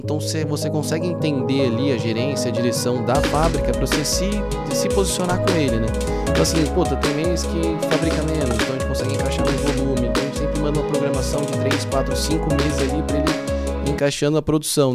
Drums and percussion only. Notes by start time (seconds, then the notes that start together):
3.15 closed hi-hat, crash
3.25 snare
3.34 closed hi-hat, open hi-hat
3.44 snare, closed hi-hat
3.54 closed hi-hat
3.74 closed hi-hat
3.93 snare, closed hi-hat
4.12 closed hi-hat
4.32 closed hi-hat
4.51 closed hi-hat
4.71 closed hi-hat
4.90 open hi-hat
5.10 closed hi-hat
5.15 closed hi-hat
5.20 closed hi-hat
5.24 closed hi-hat
5.29 closed hi-hat
5.49 snare, closed hi-hat
5.68 closed hi-hat
5.88 closed hi-hat
5.94 closed hi-hat
6.01 closed hi-hat
6.07 closed hi-hat
6.27 closed hi-hat
6.36 snare
6.46 closed hi-hat, open hi-hat
6.56 snare, closed hi-hat
6.66 closed hi-hat
6.85 closed hi-hat
7.04 snare, closed hi-hat
7.24 closed hi-hat
7.44 closed hi-hat
7.63 closed hi-hat
7.83 closed hi-hat
7.92 snare
8.02 open hi-hat
8.12 snare
8.22 closed hi-hat
8.28 closed hi-hat
8.35 closed hi-hat
8.41 closed hi-hat
8.46 closed hi-hat
8.48 cross-stick, closed hi-hat
8.51 closed hi-hat
8.54 closed hi-hat
8.56 closed hi-hat
8.60 snare, closed hi-hat
8.80 closed hi-hat
9.00 closed hi-hat
9.04 closed hi-hat
9.09 closed hi-hat
9.14 closed hi-hat
9.19 closed hi-hat
9.26 closed hi-hat
9.32 closed hi-hat
9.39 closed hi-hat
9.45 snare, closed hi-hat
9.52 closed hi-hat
9.58 closed hi-hat, open hi-hat
9.68 snare, closed hi-hat
9.77 closed hi-hat
9.97 closed hi-hat
10.16 snare, closed hi-hat
10.36 closed hi-hat
10.55 closed hi-hat
10.75 closed hi-hat
10.94 closed hi-hat
11.14 open hi-hat
11.33 closed hi-hat
11.38 closed hi-hat
11.43 closed hi-hat
11.48 closed hi-hat
11.53 closed hi-hat
11.72 snare, closed hi-hat
11.92 closed hi-hat
12.11 closed hi-hat
12.18 closed hi-hat
12.24 closed hi-hat
12.31 closed hi-hat
12.50 closed hi-hat
12.60 snare
12.70 closed hi-hat, open hi-hat
12.79 snare, closed hi-hat
12.89 closed hi-hat
13.09 closed hi-hat
13.28 snare, closed hi-hat
13.48 closed hi-hat
13.67 closed hi-hat
13.86 closed hi-hat